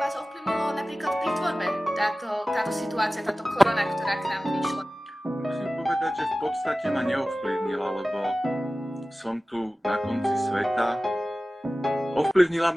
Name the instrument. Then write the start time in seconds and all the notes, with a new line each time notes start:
grand piano
Already playing: C#5 E5 G#5 C#6
0.46 F#3 A3 E4 E5 A5 C#6 E6
1.06 C#5 F#5 A5 C#6
1.25 F3 A3 D#4 D#5 A5 C6 D#6
1.67 D5 D6
1.86 C#5 C#6
2.47 B4 E5 G#5 B5
2.66 E3 G#3 D#4
3.45 D#6
3.65 D#3 F#3 C#4 C#6
3.86 A5
4.05 B5
4.25 A#5
4.44 D3 F#3 C4 A5
4.65 D6
5.25 C#3 E3 B3
5.45 D#5
5.66 E5
5.86 G5
6.05 G#5
6.18 A5
6.31 G#5
6.45 F#5
6.65 E5
6.84 G#2 F#3 C4 D#5
7.05 C#5
7.26 C5
7.45 A4
7.65 G#4
7.85 C5
8.05 D#5
8.24 F#5
8.44 C#3 E3 B3 E5
9.85 G#4 C5 D#5 G#5
10.03 G#2 G#3 C4
10.24 G4 G5
10.64 F#4 C5 D#5 F#5
11.04 G#4 C5 D#5 G#5
11.64 C#3 E3 B3
11.84 G#4 C#5 E5 G#5
12.24 G4 G5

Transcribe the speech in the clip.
vás ovplyvnilo napríklad pri tvorbe táto, táto situácia, táto korona, ktorá k nám prišla? Musím povedať, že v podstate ma neovplyvnila, lebo som tu na konci sveta. Ovplyvnila